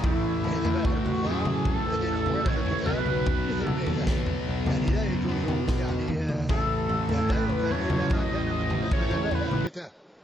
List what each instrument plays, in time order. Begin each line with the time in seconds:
0.04 picked electric bass A1, distorted electric guitar A2 E3 A3, analog synth lead E4 B5, kick, floor tom
0.44 floor tom
0.65 picked electric bass A2, floor tom
0.85 analog synth lead F#4 C#6, kick, floor tom
1.06 floor tom
1.24 picked electric bass F#2, distorted electric guitar A2 E3 A3, analog synth lead G#4 D#6
1.45 floor tom, mid tom
1.65 analog synth lead A4 E6, kick, floor tom
1.86 picked electric bass A1
2.26 floor tom
2.45 picked electric bass A1, distorted electric guitar A2 E3 A3, analog synth lead C#5 G#6, kick
2.66 floor tom
2.86 picked electric bass B1, distorted electric guitar B2 F#3 B3, analog synth lead B4 F#6, floor tom
3.06 mid tom
3.26 kick, floor tom
3.66 analog synth lead A4 E6, floor tom, mid tom
3.86 picked electric bass D#2, floor tom
4.07 distorted electric guitar B2 F#3 B3, kick, snare
4.26 floor tom
4.48 picked electric bass B1
4.66 floor tom, mid tom
4.88 kick, floor tom, mid tom
5.08 picked electric bass F#2
5.28 distorted electric guitar B2 F#3 B3
5.48 picked electric bass B2, floor tom
5.68 kick, snare
5.89 floor tom
6.08 picked electric bass D#2, floor tom
6.29 mid tom
6.49 picked electric bass A1, distorted electric guitar A2 E3 A3, analog synth lead A4 E6, kick, floor tom
6.89 floor tom
7.09 picked electric bass A2, floor tom
7.29 analog synth lead B4 F#6, kick, floor tom
7.50 floor tom
7.71 picked electric bass F#2, distorted electric guitar A2 E3 A3, analog synth lead C#5 G#6
7.90 floor tom, mid tom
8.10 analog synth lead D#5 A#6, kick, floor tom
8.32 picked electric bass A1
8.70 floor tom
8.92 picked electric bass A1, distorted electric guitar A2 E3 A3, analog synth lead C#5 G#6, kick
9.11 floor tom
9.31 analog synth lead B4 F#6, floor tom
9.51 picked electric bass A1, mid tom